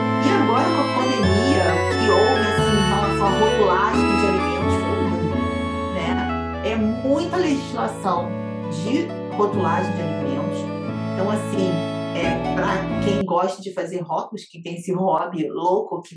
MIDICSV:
0, 0, Header, 1, 6, 480
1, 0, Start_track
1, 0, Key_signature, 3, "major"
1, 0, Tempo, 449775
1, 1319, Time_signature, 6, 3, 24, 8
1, 4681, Tempo, 476948
1, 7561, Tempo, 459770
1, 9001, Tempo, 449438
1, 13899, End_track
2, 0, Start_track
2, 0, Title_t, "Violin"
2, 0, Program_c, 0, 40
2, 0, Note_on_c, 0, 84, 100
2, 607, Note_on_c, 0, 88, 100
2, 623, Note_off_c, 0, 84, 0
2, 1073, Note_off_c, 0, 88, 0
2, 1080, Note_on_c, 0, 91, 105
2, 1314, Note_on_c, 0, 93, 102
2, 1330, Note_off_c, 0, 91, 0
2, 1802, Note_on_c, 0, 95, 105
2, 1818, Note_off_c, 0, 93, 0
2, 2045, Note_on_c, 0, 93, 114
2, 2061, Note_off_c, 0, 95, 0
2, 2513, Note_on_c, 0, 92, 105
2, 2529, Note_off_c, 0, 93, 0
2, 2756, Note_on_c, 0, 90, 122
2, 2772, Note_off_c, 0, 92, 0
2, 3234, Note_off_c, 0, 90, 0
2, 3240, Note_on_c, 0, 88, 88
2, 3482, Note_on_c, 0, 90, 107
2, 3498, Note_off_c, 0, 88, 0
2, 3719, Note_off_c, 0, 90, 0
2, 4199, Note_on_c, 0, 88, 118
2, 4650, Note_off_c, 0, 88, 0
2, 4693, Note_on_c, 0, 86, 83
2, 4920, Note_on_c, 0, 85, 81
2, 4935, Note_off_c, 0, 86, 0
2, 5387, Note_on_c, 0, 81, 70
2, 5402, Note_off_c, 0, 85, 0
2, 5628, Note_off_c, 0, 81, 0
2, 5634, Note_on_c, 0, 85, 86
2, 6347, Note_off_c, 0, 85, 0
2, 7084, Note_on_c, 0, 76, 60
2, 7528, Note_off_c, 0, 76, 0
2, 7563, Note_on_c, 0, 73, 48
2, 7803, Note_on_c, 0, 69, 53
2, 7819, Note_off_c, 0, 73, 0
2, 8275, Note_on_c, 0, 71, 55
2, 8291, Note_off_c, 0, 69, 0
2, 8524, Note_on_c, 0, 73, 57
2, 8539, Note_off_c, 0, 71, 0
2, 8995, Note_off_c, 0, 73, 0
2, 9001, Note_on_c, 0, 71, 51
2, 9087, Note_off_c, 0, 71, 0
2, 9255, Note_on_c, 0, 74, 55
2, 9340, Note_off_c, 0, 74, 0
2, 9495, Note_on_c, 0, 76, 60
2, 9581, Note_off_c, 0, 76, 0
2, 9738, Note_on_c, 0, 78, 57
2, 9823, Note_off_c, 0, 78, 0
2, 9980, Note_on_c, 0, 80, 80
2, 10452, Note_off_c, 0, 80, 0
2, 10461, Note_on_c, 0, 76, 71
2, 10697, Note_on_c, 0, 73, 85
2, 10713, Note_off_c, 0, 76, 0
2, 11177, Note_on_c, 0, 74, 67
2, 11193, Note_off_c, 0, 73, 0
2, 11412, Note_on_c, 0, 76, 86
2, 11428, Note_off_c, 0, 74, 0
2, 11890, Note_on_c, 0, 73, 70
2, 11906, Note_off_c, 0, 76, 0
2, 12126, Note_off_c, 0, 73, 0
2, 12135, Note_on_c, 0, 76, 95
2, 12837, Note_off_c, 0, 76, 0
2, 12853, Note_on_c, 0, 80, 106
2, 12939, Note_off_c, 0, 80, 0
2, 13079, Note_on_c, 0, 78, 89
2, 13164, Note_off_c, 0, 78, 0
2, 13327, Note_on_c, 0, 76, 87
2, 13412, Note_off_c, 0, 76, 0
2, 13565, Note_on_c, 0, 73, 99
2, 13899, Note_off_c, 0, 73, 0
2, 13899, End_track
3, 0, Start_track
3, 0, Title_t, "Viola"
3, 0, Program_c, 1, 41
3, 0, Note_on_c, 1, 69, 92
3, 589, Note_off_c, 1, 69, 0
3, 594, Note_on_c, 1, 72, 89
3, 1311, Note_on_c, 1, 73, 91
3, 1327, Note_off_c, 1, 72, 0
3, 2036, Note_on_c, 1, 69, 97
3, 2052, Note_off_c, 1, 73, 0
3, 3473, Note_on_c, 1, 74, 101
3, 3489, Note_off_c, 1, 69, 0
3, 3711, Note_on_c, 1, 71, 90
3, 3727, Note_off_c, 1, 74, 0
3, 3942, Note_on_c, 1, 66, 74
3, 3958, Note_off_c, 1, 71, 0
3, 4179, Note_on_c, 1, 68, 85
3, 4195, Note_off_c, 1, 66, 0
3, 4907, Note_off_c, 1, 68, 0
3, 4914, Note_on_c, 1, 69, 69
3, 5623, Note_on_c, 1, 73, 62
3, 5638, Note_off_c, 1, 69, 0
3, 6308, Note_off_c, 1, 73, 0
3, 6355, Note_on_c, 1, 78, 87
3, 6598, Note_on_c, 1, 76, 69
3, 6613, Note_off_c, 1, 78, 0
3, 6838, Note_on_c, 1, 74, 57
3, 6853, Note_off_c, 1, 76, 0
3, 7076, Note_off_c, 1, 74, 0
3, 7082, Note_on_c, 1, 61, 43
3, 8478, Note_off_c, 1, 61, 0
3, 8520, Note_on_c, 1, 62, 49
3, 11363, Note_off_c, 1, 62, 0
3, 11402, Note_on_c, 1, 61, 61
3, 12843, Note_on_c, 1, 62, 65
3, 12859, Note_off_c, 1, 61, 0
3, 13561, Note_on_c, 1, 61, 71
3, 13577, Note_off_c, 1, 62, 0
3, 13899, Note_off_c, 1, 61, 0
3, 13899, End_track
4, 0, Start_track
4, 0, Title_t, "Violin"
4, 0, Program_c, 2, 40
4, 0, Note_on_c, 2, 64, 63
4, 591, Note_off_c, 2, 64, 0
4, 601, Note_on_c, 2, 64, 82
4, 1303, Note_off_c, 2, 64, 0
4, 1311, Note_on_c, 2, 66, 77
4, 1998, Note_off_c, 2, 66, 0
4, 2043, Note_on_c, 2, 66, 90
4, 2751, Note_on_c, 2, 69, 72
4, 2767, Note_off_c, 2, 66, 0
4, 3478, Note_off_c, 2, 69, 0
4, 3485, Note_on_c, 2, 69, 87
4, 4185, Note_off_c, 2, 69, 0
4, 4191, Note_on_c, 2, 68, 71
4, 4916, Note_on_c, 2, 69, 74
4, 4932, Note_off_c, 2, 68, 0
4, 5629, Note_off_c, 2, 69, 0
4, 5639, Note_on_c, 2, 69, 62
4, 6349, Note_on_c, 2, 68, 58
4, 6364, Note_off_c, 2, 69, 0
4, 6872, Note_off_c, 2, 68, 0
4, 7087, Note_on_c, 2, 69, 39
4, 8481, Note_off_c, 2, 69, 0
4, 8522, Note_on_c, 2, 71, 38
4, 11364, Note_off_c, 2, 71, 0
4, 11407, Note_on_c, 2, 69, 59
4, 12816, Note_off_c, 2, 69, 0
4, 12851, Note_on_c, 2, 64, 67
4, 13899, Note_off_c, 2, 64, 0
4, 13899, End_track
5, 0, Start_track
5, 0, Title_t, "Cello"
5, 0, Program_c, 3, 42
5, 0, Note_on_c, 3, 60, 90
5, 586, Note_off_c, 3, 60, 0
5, 592, Note_on_c, 3, 64, 91
5, 1067, Note_on_c, 3, 67, 85
5, 1083, Note_off_c, 3, 64, 0
5, 1316, Note_on_c, 3, 69, 81
5, 1332, Note_off_c, 3, 67, 0
5, 1798, Note_on_c, 3, 71, 93
5, 1814, Note_off_c, 3, 69, 0
5, 2037, Note_on_c, 3, 69, 100
5, 2053, Note_off_c, 3, 71, 0
5, 2501, Note_off_c, 3, 69, 0
5, 2508, Note_on_c, 3, 68, 90
5, 2747, Note_off_c, 3, 68, 0
5, 2753, Note_on_c, 3, 66, 101
5, 3233, Note_on_c, 3, 64, 85
5, 3249, Note_off_c, 3, 66, 0
5, 3472, Note_on_c, 3, 66, 87
5, 3488, Note_off_c, 3, 64, 0
5, 3714, Note_off_c, 3, 66, 0
5, 4191, Note_on_c, 3, 64, 93
5, 4645, Note_off_c, 3, 64, 0
5, 4675, Note_on_c, 3, 62, 77
5, 4755, Note_off_c, 3, 62, 0
5, 4912, Note_on_c, 3, 61, 85
5, 5382, Note_on_c, 3, 57, 68
5, 5397, Note_off_c, 3, 61, 0
5, 5617, Note_on_c, 3, 61, 66
5, 5632, Note_off_c, 3, 57, 0
5, 6353, Note_off_c, 3, 61, 0
5, 7081, Note_on_c, 3, 52, 39
5, 8520, Note_on_c, 3, 54, 39
5, 8536, Note_off_c, 3, 52, 0
5, 9969, Note_off_c, 3, 54, 0
5, 9975, Note_on_c, 3, 52, 50
5, 12803, Note_off_c, 3, 52, 0
5, 12847, Note_on_c, 3, 52, 72
5, 13899, Note_off_c, 3, 52, 0
5, 13899, End_track
6, 0, Start_track
6, 0, Title_t, "Grand piano"
6, 0, Program_c, 4, 0
6, 0, Note_on_c, 4, 45, 80
6, 47, Control_c, 4, 64, 127
6, 579, Note_off_c, 4, 45, 0
6, 598, Note_on_c, 4, 60, 57
6, 604, Note_on_c, 4, 64, 60
6, 609, Note_on_c, 4, 69, 65
6, 1273, Note_off_c, 4, 60, 0
6, 1276, Note_off_c, 4, 64, 0
6, 1278, Note_off_c, 4, 69, 0
6, 1314, Note_on_c, 4, 42, 78
6, 1339, Control_c, 4, 64, 0
6, 1491, Control_c, 4, 64, 127
6, 2021, Note_off_c, 4, 42, 0
6, 2045, Note_on_c, 4, 61, 61
6, 2050, Note_on_c, 4, 66, 62
6, 2053, Note_on_c, 4, 69, 62
6, 2714, Note_off_c, 4, 61, 0
6, 2717, Note_off_c, 4, 66, 0
6, 2718, Note_off_c, 4, 69, 0
6, 2748, Note_on_c, 4, 38, 77
6, 2779, Control_c, 4, 64, 0
6, 2984, Control_c, 4, 64, 127
6, 3455, Note_off_c, 4, 38, 0
6, 3481, Note_on_c, 4, 59, 58
6, 3484, Note_on_c, 4, 66, 56
6, 3487, Note_on_c, 4, 69, 64
6, 4155, Note_off_c, 4, 59, 0
6, 4156, Note_off_c, 4, 66, 0
6, 4157, Note_off_c, 4, 69, 0
6, 4187, Note_on_c, 4, 59, 55
6, 4192, Note_on_c, 4, 40, 69
6, 4197, Note_on_c, 4, 62, 50
6, 4203, Note_on_c, 4, 68, 54
6, 4216, Control_c, 4, 64, 0
6, 4369, Control_c, 4, 64, 127
6, 4870, Note_off_c, 4, 59, 0
6, 4875, Note_off_c, 4, 62, 0
6, 4878, Note_off_c, 4, 68, 0
6, 4892, Note_off_c, 4, 40, 0
6, 4911, Note_on_c, 4, 57, 49
6, 4912, Note_on_c, 4, 42, 67
6, 4918, Note_on_c, 4, 61, 48
6, 4920, Note_on_c, 4, 69, 44
6, 4935, Control_c, 4, 64, 0
6, 5076, Control_c, 4, 64, 127
6, 5586, Note_off_c, 4, 57, 0
6, 5589, Note_off_c, 4, 61, 0
6, 5590, Note_off_c, 4, 69, 0
6, 5605, Note_off_c, 4, 42, 0
6, 5622, Note_on_c, 4, 40, 64
6, 5624, Note_on_c, 4, 57, 42
6, 5629, Note_on_c, 4, 64, 40
6, 5636, Note_on_c, 4, 69, 46
6, 5649, Control_c, 4, 64, 0
6, 5800, Control_c, 4, 64, 127
6, 6316, Note_off_c, 4, 57, 0
6, 6319, Note_off_c, 4, 64, 0
6, 6322, Note_off_c, 4, 69, 0
6, 6334, Note_off_c, 4, 40, 0
6, 6355, Note_on_c, 4, 59, 38
6, 6356, Note_on_c, 4, 40, 54
6, 6363, Note_on_c, 4, 64, 39
6, 6368, Note_on_c, 4, 68, 42
6, 6379, Control_c, 4, 64, 0
6, 6534, Control_c, 4, 64, 127
6, 7046, Note_off_c, 4, 59, 0
6, 7050, Note_off_c, 4, 64, 0
6, 7052, Note_off_c, 4, 68, 0
6, 7065, Note_off_c, 4, 40, 0
6, 7079, Note_on_c, 4, 45, 35
6, 7109, Control_c, 4, 64, 0
6, 7252, Control_c, 4, 64, 127
6, 7777, Note_off_c, 4, 45, 0
6, 7799, Note_on_c, 4, 61, 31
6, 7804, Note_on_c, 4, 64, 31
6, 7805, Note_on_c, 4, 69, 32
6, 8479, Note_off_c, 4, 61, 0
6, 8482, Note_off_c, 4, 64, 0
6, 8482, Note_off_c, 4, 69, 0
6, 8522, Note_on_c, 4, 45, 45
6, 8543, Control_c, 4, 64, 0
6, 8691, Control_c, 4, 64, 127
6, 9224, Note_off_c, 4, 45, 0
6, 9242, Note_on_c, 4, 62, 35
6, 9248, Note_on_c, 4, 66, 33
6, 9252, Note_on_c, 4, 71, 34
6, 9929, Note_off_c, 4, 62, 0
6, 9932, Note_off_c, 4, 66, 0
6, 9934, Note_off_c, 4, 71, 0
6, 9965, Note_on_c, 4, 44, 52
6, 9994, Control_c, 4, 64, 0
6, 10196, Control_c, 4, 64, 127
6, 10671, Note_off_c, 4, 44, 0
6, 10700, Note_on_c, 4, 62, 44
6, 10704, Note_on_c, 4, 64, 39
6, 10708, Note_on_c, 4, 71, 46
6, 11366, Note_off_c, 4, 62, 0
6, 11368, Note_off_c, 4, 64, 0
6, 11370, Note_off_c, 4, 71, 0
6, 11405, Note_on_c, 4, 45, 59
6, 11426, Control_c, 4, 64, 0
6, 11624, Control_c, 4, 64, 127
6, 12100, Note_off_c, 4, 45, 0
6, 12118, Note_on_c, 4, 61, 53
6, 12123, Note_on_c, 4, 64, 50
6, 12127, Note_on_c, 4, 76, 53
6, 12800, Note_off_c, 4, 61, 0
6, 12802, Note_off_c, 4, 64, 0
6, 12804, Note_off_c, 4, 76, 0
6, 12838, Note_on_c, 4, 35, 70
6, 12839, Note_on_c, 4, 62, 49
6, 12847, Note_on_c, 4, 64, 51
6, 12851, Note_on_c, 4, 76, 47
6, 12867, Control_c, 4, 64, 0
6, 13029, Control_c, 4, 64, 127
6, 13522, Note_off_c, 4, 62, 0
6, 13526, Note_off_c, 4, 64, 0
6, 13528, Note_off_c, 4, 76, 0
6, 13543, Note_off_c, 4, 35, 0
6, 13569, Note_on_c, 4, 61, 54
6, 13571, Note_on_c, 4, 33, 68
6, 13575, Note_on_c, 4, 64, 51
6, 13584, Note_on_c, 4, 76, 50
6, 13589, Control_c, 4, 64, 0
6, 13739, Control_c, 4, 64, 127
6, 13899, Note_off_c, 4, 33, 0
6, 13899, Note_off_c, 4, 61, 0
6, 13899, Note_off_c, 4, 64, 0
6, 13899, Note_off_c, 4, 76, 0
6, 13899, End_track
0, 0, End_of_file